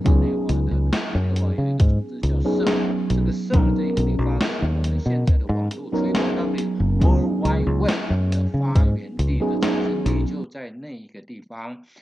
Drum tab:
HH |xxxxxxxx|xxxxxxxx|xxxxxxxx|
SD |--o---o-|--o---o-|--o---o-|
BD |o---o---|o---o---|o---o---|